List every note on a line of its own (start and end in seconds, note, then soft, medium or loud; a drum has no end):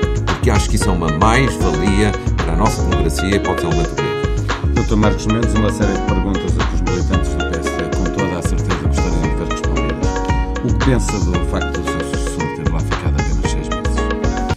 0.00 0.33 G#1 loud
0.00 0.79 C#3 medium
0.00 0.83 G#3 medium
0.00 0.79 C#4 medium
0.00 0.83 C#4 medium
0.00 0.79 F4 medium
0.00 0.83 F4 medium
0.00 0.14 G#4 loud
0.00 0.79 G#4 medium
0.00 kick medium
0.00 cross-stick medium
0.00 shaker soft
0.16 mid tom medium
0.16 low bongo medium
0.16 shaker medium
0.28 cross-stick medium
0.28 clap medium
0.28 high bongo medium
0.28 shaker medium
0.42 0.62 C#2 loud
0.55 0.63 G#4 medium
0.55 kick loud
0.55 open hi-hat medium
0.55 high bongo medium
0.55 low bongo medium
0.55 low conga medium
0.55 shaker medium
0.69 0.78 F#1 loud
0.69 shaker medium
0.80 1.12 G#1 loud
0.80 1.60 G#3 medium
0.80 1.15 A#3 medium
0.80 2.90 A#3 medium
0.80 1.16 D#4 medium
0.80 1.60 D#4 medium
0.80 1.16 G#4 medium
0.80 0.89 A#4 loud
0.80 0.94 A#4 loud
0.80 kick loud
0.80 low conga medium
0.80 shaker medium
0.95 high bongo medium
1.08 1.15 D#5 medium
1.08 low bongo medium
1.08 shaker medium
1.21 1.51 A#1 medium
1.21 1.33 D#4 medium
1.21 cross-stick loud
1.21 shaker medium
1.33 1.60 A#3 medium
1.33 1.60 D#4 medium
1.33 1.61 G#4 medium
1.33 1.48 C#5 medium
1.33 high bongo medium
1.33 shaker medium
1.47 cross-stick medium
1.59 1.80 F#1 loud
1.59 1.66 A3 medium
1.59 2.39 C#4 medium
1.59 4.99 C#4 medium
1.59 1.73 F4 medium
1.59 2.91 F#4 medium
1.59 2.40 F#4 loud
1.59 kick medium
1.59 open hi-hat medium
1.59 shaker soft
1.65 2.42 A#3 medium
1.74 1.85 F#4 medium
1.74 cross-stick medium
1.74 shaker medium
1.87 2.17 A#1 medium
1.87 2.25 F#4 loud
1.87 2.01 A#4 medium
1.87 kick loud
1.87 low conga medium
1.87 shaker medium
2.13 cross-stick medium
2.13 shaker medium
2.26 2.46 A#1 medium
2.26 mid tom loud
2.26 low bongo medium
2.26 shaker medium
2.39 2.53 G#3 medium
2.39 2.52 F4 medium
2.39 kick loud
2.39 cross-stick medium
2.39 clap medium
2.39 high bongo medium
2.39 shaker medium
2.53 2.73 F#1 medium
2.53 2.65 A#3 medium
2.53 2.65 F#4 medium
2.65 2.79 C4 medium
2.65 2.79 G#4 medium
2.65 2.73 G#4 medium
2.65 open hi-hat medium
2.65 high bongo medium
2.65 low bongo medium
2.65 low conga medium
2.65 shaker medium
2.79 2.89 C2 loud
2.79 2.90 C#4 medium
2.79 3.04 A#4 medium
2.79 shaker medium
2.90 3.67 C#2 loud
2.90 5.00 C#3 medium
2.90 3.26 G#3 medium
2.90 3.26 C#4 medium
2.90 5.00 F4 medium
2.90 3.27 F4 medium
2.90 3.04 F4 loud
2.90 5.00 G#4 medium
2.90 2.99 C#5 loud
2.90 kick loud
2.90 low conga medium
2.90 shaker medium
3.06 high bongo medium
3.18 3.26 F5 medium
3.18 low bongo medium
3.18 shaker medium
3.32 3.44 D#4 medium
3.32 cross-stick loud
3.32 shaker medium
3.43 4.12 G#3 medium
3.43 4.13 C#4 medium
3.43 3.52 E4 medium
3.43 3.59 C#5 medium
3.43 high bongo medium
3.43 shaker medium
3.52 4.17 F4 medium
3.58 3.70 F4 medium
3.58 cross-stick loud
3.71 3.83 F4 medium
3.71 kick medium
3.71 cross-stick medium
3.71 open hi-hat medium
3.71 shaker soft
3.84 cross-stick medium
3.84 shaker medium
3.97 4.36 G#4 loud
3.97 4.11 A#4 medium
3.97 low conga medium
3.97 shaker medium
4.24 4.54 G#1 loud
4.24 kick medium
4.24 cross-stick medium
4.24 shaker medium
4.37 mid tom loud
4.37 low bongo medium
4.37 shaker medium
4.50 cross-stick medium
4.50 clap medium
4.50 high bongo medium
4.50 shaker medium
4.63 4.83 C#2 loud
4.76 4.84 G#4 medium
4.76 kick loud
4.76 open hi-hat medium
4.76 high bongo medium
4.76 low bongo medium
4.76 low conga medium
4.76 shaker medium
4.90 4.99 F#1 medium
4.90 shaker medium
5.01 5.33 G#1 loud
5.01 5.81 G#3 medium
5.01 5.36 A#3 medium
5.01 5.80 A#3 medium
5.01 5.37 D#4 medium
5.01 5.81 D#4 medium
5.01 5.37 G#4 medium
5.01 5.10 A#4 loud
5.01 5.15 A#4 loud
5.01 kick loud
5.01 low conga medium
5.01 shaker medium
5.17 high bongo medium
5.29 5.37 D#5 medium
5.29 low bongo medium
5.29 shaker medium
5.42 5.72 A#1 medium
5.42 5.54 D#4 medium
5.42 cross-stick loud
5.42 shaker medium
5.54 5.81 A#3 medium
5.54 5.82 D#4 medium
5.54 5.82 G#4 medium
5.54 5.69 C#5 medium
5.54 high bongo medium
5.54 shaker medium
5.69 cross-stick medium
5.80 6.02 F#1 loud
5.80 5.87 A3 medium
5.80 7.12 A#3 medium
5.80 6.66 C#4 medium
5.80 9.20 C#4 medium
5.80 5.94 F4 medium
5.80 7.12 F#4 medium
5.80 6.67 F#4 medium
5.80 kick medium
5.80 open hi-hat medium
5.80 shaker soft
5.87 6.68 A#3 medium
5.95 6.07 F#4 medium
5.95 cross-stick medium
5.95 shaker medium
6.08 6.38 A#1 medium
6.08 6.22 A#4 medium
6.08 kick loud
6.08 low conga medium
6.08 shaker medium
6.34 6.47 G#4 medium
6.34 cross-stick medium
6.34 shaker medium
6.47 6.68 A#1 medium
6.47 mid tom loud
6.47 low bongo medium
6.47 shaker medium
6.60 kick loud
6.60 cross-stick medium
6.60 clap medium
6.60 high bongo medium
6.60 shaker medium
6.74 6.94 F#1 medium
6.87 6.94 G#4 medium
6.87 6.99 A#4 medium
6.87 mid tom medium
6.87 open hi-hat medium
6.87 high bongo medium
6.87 low bongo medium
6.87 low conga medium
6.87 shaker medium
7.00 7.10 C2 loud
7.00 shaker medium
7.12 7.88 C#2 loud
7.12 9.21 C#3 medium
7.12 7.47 G#3 medium
7.12 7.47 C#4 medium
7.12 9.21 F4 medium
7.12 7.48 F4 loud
7.12 9.21 G#4 loud
7.12 7.21 C#5 loud
7.12 kick loud
7.12 low conga medium
7.12 shaker medium
7.27 high bongo medium
7.40 7.47 F5 medium
7.40 low bongo medium
7.40 shaker medium
7.53 cross-stick loud
7.53 shaker medium
7.64 8.33 G#3 medium
7.64 8.34 C#4 medium
7.64 7.73 E4 medium
7.64 7.80 C#5 medium
7.64 high bongo medium
7.64 shaker medium
7.73 8.38 F4 loud
7.79 cross-stick loud
7.92 kick medium
7.92 cross-stick medium
7.92 open hi-hat medium
7.92 shaker soft
8.06 cross-stick medium
8.06 shaker medium
8.18 8.33 A#4 medium
8.18 low conga medium
8.18 shaker medium
8.44 8.75 G#1 medium
8.44 kick medium
8.44 cross-stick medium
8.44 shaker medium
8.58 mid tom loud
8.58 low bongo medium
8.58 shaker medium
8.71 cross-stick medium
8.71 clap medium
8.71 high bongo medium
8.71 shaker medium
8.85 9.05 C#2 loud
8.85 8.97 G#3 medium
8.85 8.97 F4 medium
8.97 9.10 C#4 medium
8.97 9.05 G#4 medium
8.97 9.10 A#4 medium
8.97 kick loud
8.97 open hi-hat medium
8.97 high bongo medium
8.97 low bongo medium
8.97 low conga medium
8.97 shaker medium
9.11 9.21 F#1 loud
9.11 9.36 C4 medium
9.11 9.23 G#4 medium
9.11 shaker medium
9.22 9.54 G#1 loud
9.22 10.02 G#3 medium
9.22 9.57 A#3 loud
9.22 11.32 A#3 medium
9.22 9.58 D#4 medium
9.22 10.02 D#4 medium
9.22 9.58 G#4 loud
9.22 9.31 A#4 loud
9.22 kick loud
9.22 low conga medium
9.22 shaker medium
9.37 high bongo medium
9.50 9.58 D#5 medium
9.50 low bongo medium
9.50 shaker medium
9.64 9.93 A#1 medium
9.64 cross-stick loud
9.64 shaker medium
9.75 10.02 A#3 medium
9.75 10.03 D#4 medium
9.75 10.03 G#4 loud
9.75 9.90 C#5 medium
9.75 high bongo medium
9.75 shaker medium
9.89 cross-stick medium
10.01 10.23 F#1 loud
10.01 11.33 F#3 medium
10.01 10.86 C#4 loud
10.01 11.33 C#4 medium
10.01 10.87 F#4 medium
10.01 10.87 A#4 loud
10.01 kick medium
10.01 open hi-hat medium
10.01 shaker soft
10.16 cross-stick medium
10.16 shaker medium
10.29 10.59 A#1 loud
10.29 10.43 A#4 medium
10.29 kick loud
10.29 low conga medium
10.29 shaker medium
10.55 cross-stick medium
10.55 shaker soft
10.68 10.89 A#1 medium
10.68 mid tom medium
10.68 low bongo medium
10.68 shaker medium
10.81 kick loud
10.81 cross-stick medium
10.81 clap medium
10.81 high bongo medium
10.81 shaker medium
10.95 11.15 F#1 medium
11.08 11.16 G#4 medium
11.08 open hi-hat medium
11.08 high bongo medium
11.08 low bongo medium
11.08 low conga medium
11.08 shaker medium
11.21 11.31 C2 loud
11.21 shaker medium
11.33 12.09 C#2 loud
11.33 13.43 C#3 medium
11.33 11.68 C#4 loud
11.33 13.42 C#4 medium
11.33 13.42 F4 medium
11.33 11.68 F4 medium
11.33 13.42 G#4 medium
11.33 11.69 G#4 loud
11.33 11.42 C#5 loud
11.33 kick loud
11.33 low conga medium
11.33 shaker medium
11.48 high bongo medium
11.61 11.68 F5 medium
11.61 low bongo medium
11.61 shaker medium
11.74 cross-stick loud
11.74 shaker medium
11.85 12.54 C#4 medium
11.85 12.55 F4 medium
11.85 12.56 G#4 loud
11.85 12.01 C#5 medium
11.85 high bongo medium
11.85 shaker medium
12.00 cross-stick loud
12.13 kick medium
12.13 cross-stick loud
12.13 open hi-hat medium
12.13 shaker soft
12.27 cross-stick medium
12.27 shaker medium
12.39 12.54 A#4 medium
12.39 low conga medium
12.39 shaker medium
12.66 12.96 G#1 loud
12.66 kick medium
12.66 cross-stick medium
12.66 shaker soft
12.79 mid tom loud
12.79 low bongo medium
12.79 shaker medium
12.92 cross-stick medium
12.92 clap medium
12.92 high bongo medium
12.92 shaker medium
13.05 13.25 C#2 loud
13.18 13.26 G#4 medium
13.18 kick loud
13.18 open hi-hat medium
13.18 high bongo medium
13.18 low bongo medium
13.18 low conga medium
13.18 shaker medium
13.32 13.41 F#1 medium
13.32 shaker medium
13.43 13.75 G#1 loud
13.43 14.23 G#3 medium
13.43 13.78 A#3 medium
13.43 14.23 A#3 medium
13.43 13.79 D#4 medium
13.43 14.23 D#4 medium
13.43 13.80 G#4 loud
13.43 13.52 A#4 loud
13.43 kick loud
13.43 low conga medium
13.43 shaker medium
13.58 high bongo medium
13.71 13.79 D#5 medium
13.71 low bongo medium
13.71 shaker medium
13.85 14.14 A#1 medium
13.85 cross-stick loud
13.85 shaker medium
13.96 14.21 A#3 medium
13.96 14.24 D#4 medium
13.96 14.24 G#4 loud
13.96 14.11 C#5 medium
13.96 high bongo medium
13.96 shaker medium
14.10 cross-stick loud
14.22 14.44 F#1 loud
14.22 14.54 F#3 medium
14.22 14.54 A#3 loud
14.22 14.54 A#3 medium
14.22 14.54 C#4 medium
14.22 14.31 F4 medium
14.22 kick medium
14.22 cross-stick medium
14.22 open hi-hat medium
14.22 shaker soft
14.31 14.54 F#4 loud
14.37 cross-stick medium
14.37 low bongo medium
14.37 shaker medium
14.50 14.54 A#1 medium
14.50 kick loud
14.50 snare medium
14.50 low conga medium
14.50 shaker medium